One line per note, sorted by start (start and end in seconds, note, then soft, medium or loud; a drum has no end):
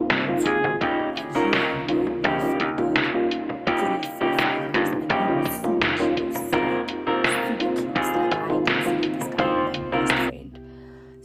0.00 0.23 G#3 medium
0.00 0.23 A#3 medium
0.00 0.24 C4 medium
0.00 0.24 D#4 medium
0.00 0.24 F4 loud
0.10 0.34 C2 medium
0.10 snare loud
0.10 closed hi-hat medium
0.10 high conga soft
0.27 0.77 G#3 medium
0.27 0.77 A#3 medium
0.27 0.77 C4 medium
0.27 0.77 D#4 medium
0.27 0.77 F4 loud
0.27 high conga soft
0.45 0.58 D#2 medium
0.45 0.79 G#4 loud
0.45 kick medium
0.45 closed hi-hat medium
0.64 0.75 G#1 medium
0.64 high conga soft
0.80 0.93 D#2 medium
0.80 1.30 G3 medium
0.80 1.31 A#3 medium
0.80 1.08 C#4 loud
0.80 1.31 C#4 medium
0.80 1.08 D#4 loud
0.80 1.31 D#4 medium
0.80 1.31 F4 medium
0.80 1.08 G4 medium
0.80 kick loud
0.80 closed hi-hat medium
0.80 high conga soft
1.00 high conga soft
1.17 closed hi-hat medium
1.34 1.84 G3 medium
1.34 1.84 A#3 medium
1.34 1.80 C#4 medium
1.34 1.84 C#4 medium
1.34 1.84 D#4 medium
1.34 1.80 D#4 medium
1.34 1.85 F4 medium
1.34 1.80 A#4 medium
1.34 high conga soft
1.53 snare loud
1.53 closed hi-hat medium
1.53 high conga soft
1.71 high conga soft
1.87 2.38 G3 medium
1.87 2.38 A#3 medium
1.87 2.38 C#4 medium
1.87 2.38 D#4 medium
1.87 2.38 F4 medium
1.87 closed hi-hat medium
2.07 high conga medium
2.24 2.48 A#1 medium
2.24 2.69 C#4 medium
2.24 2.69 D#4 medium
2.24 2.69 G4 medium
2.24 kick loud
2.24 closed hi-hat medium
2.24 high conga soft
2.42 2.58 G3 medium
2.42 2.58 A#3 medium
2.42 2.58 C#4 medium
2.42 2.58 D#4 medium
2.42 2.58 F4 medium
2.42 high conga soft
2.60 3.58 D#2 loud
2.60 closed hi-hat medium
2.77 3.09 G3 medium
2.77 3.09 A#3 medium
2.77 3.09 C#4 medium
2.77 3.10 D#4 medium
2.77 3.10 F4 loud
2.77 high conga medium
2.96 snare loud
2.96 closed hi-hat medium
2.96 high conga soft
3.13 3.62 G3 medium
3.13 3.63 A#3 medium
3.13 3.63 C#4 medium
3.13 3.63 D#4 medium
3.13 3.63 F4 loud
3.13 muted clean electric guitar stroke soft
3.13 high conga soft
3.31 closed hi-hat medium
3.49 muted clean electric guitar stroke medium
3.49 high conga soft
3.66 3.79 D#2 loud
3.66 4.16 G3 medium
3.66 4.16 A#3 medium
3.66 3.94 C#4 loud
3.66 4.17 C#4 medium
3.66 3.94 D#4 medium
3.66 4.17 D#4 medium
3.66 4.17 F4 medium
3.66 3.94 G4 loud
3.66 kick loud
3.66 closed hi-hat medium
3.66 high conga soft
3.85 high conga soft
4.03 closed hi-hat medium
4.20 4.70 G3 medium
4.20 4.70 A#3 medium
4.20 4.65 C#4 medium
4.20 4.70 C#4 medium
4.20 4.70 D#4 medium
4.20 4.65 D#4 medium
4.20 4.70 F4 medium
4.20 4.66 G4 medium
4.20 high conga medium
4.39 snare loud
4.39 closed hi-hat medium
4.39 high conga soft
4.57 high conga soft
4.73 4.98 G2 medium
4.73 5.23 G3 medium
4.73 5.24 A#3 medium
4.73 5.24 C#4 medium
4.73 5.24 D#4 medium
4.73 5.24 F4 medium
4.73 snare soft
4.73 closed hi-hat medium
4.93 high conga medium
5.09 5.81 A#1 medium
5.09 5.55 C#4 medium
5.09 5.55 D#4 medium
5.09 5.55 G4 loud
5.09 kick loud
5.09 closed hi-hat medium
5.09 high conga soft
5.27 5.43 G3 medium
5.27 5.44 A#3 medium
5.27 5.44 C#4 medium
5.27 5.44 D#4 medium
5.27 5.44 F4 medium
5.27 high conga soft
5.46 kick loud
5.46 closed hi-hat medium
5.63 5.95 G3 medium
5.63 5.95 A#3 medium
5.63 5.95 C#4 medium
5.63 5.95 D#4 medium
5.63 5.96 F4 loud
5.63 high conga medium
5.81 6.43 D#2 medium
5.81 snare loud
5.81 closed hi-hat medium
5.81 high conga soft
5.99 6.48 G3 medium
5.99 6.48 A#3 medium
5.99 6.49 C#4 medium
5.99 6.49 D#4 medium
5.99 6.49 F4 loud
5.99 muted clean electric guitar stroke soft
5.99 high conga soft
6.17 kick medium
6.17 closed hi-hat medium
6.35 muted clean electric guitar stroke medium
6.35 high conga medium
6.52 6.65 G#1 loud
6.52 7.02 G#3 medium
6.52 7.02 A#3 medium
6.52 6.80 C4 loud
6.52 7.02 C4 medium
6.52 7.03 D#4 medium
6.52 6.80 F4 medium
6.52 7.03 F4 medium
6.52 6.80 A#4 loud
6.52 kick loud
6.52 closed hi-hat medium
6.52 high conga soft
6.71 high conga soft
6.89 closed hi-hat medium
7.06 7.55 G#3 medium
7.06 7.55 A#3 medium
7.06 7.56 C4 medium
7.06 7.51 C4 medium
7.06 7.56 D#4 medium
7.06 7.56 F4 medium
7.06 7.51 F4 medium
7.06 7.52 A#4 medium
7.06 high conga medium
7.24 snare loud
7.24 closed hi-hat medium
7.24 high conga soft
7.43 high conga soft
7.59 8.09 G#3 medium
7.59 8.09 A#3 medium
7.59 8.09 C4 medium
7.59 8.10 D#4 medium
7.59 8.10 F4 loud
7.59 closed hi-hat medium
7.78 high conga medium
7.95 8.19 D#2 medium
7.95 8.40 C4 medium
7.95 8.40 F4 medium
7.95 8.41 G#4 medium
7.95 kick loud
7.95 closed hi-hat medium
7.95 high conga soft
8.13 8.29 G#3 medium
8.13 8.29 A#3 medium
8.13 8.30 C4 medium
8.13 8.30 D#4 medium
8.13 8.30 F4 medium
8.13 high conga soft
8.31 9.29 G#1 loud
8.31 closed hi-hat medium
8.49 8.81 G#3 medium
8.49 8.81 A#3 medium
8.49 8.81 C4 medium
8.49 8.81 D#4 medium
8.49 8.81 F4 loud
8.49 high conga medium
8.67 snare loud
8.67 closed hi-hat medium
8.67 high conga soft
8.85 9.34 G#3 medium
8.85 9.34 A#3 medium
8.85 9.34 C4 medium
8.85 9.34 D#4 medium
8.85 9.35 F4 loud
8.85 muted clean electric guitar stroke soft
8.85 high conga soft
9.03 closed hi-hat medium
9.21 muted clean electric guitar stroke medium
9.21 high conga medium
9.38 9.51 G#1 loud
9.38 9.88 G#3 medium
9.38 9.88 A#3 medium
9.38 9.65 C4 loud
9.38 9.88 C4 medium
9.38 9.88 D#4 medium
9.38 9.66 F4 medium
9.38 9.88 F4 medium
9.38 9.66 C5 loud
9.38 kick loud
9.38 closed hi-hat medium
9.38 high conga soft
9.57 high conga soft
9.74 closed hi-hat medium
9.92 10.30 G#3 medium
9.92 10.30 A#3 medium
9.92 10.30 C4 medium
9.92 10.30 D#4 medium
9.92 10.30 F4 medium
9.92 10.30 A#4 loud
9.92 high conga medium
10.10 snare loud
10.10 closed hi-hat medium
10.10 high conga soft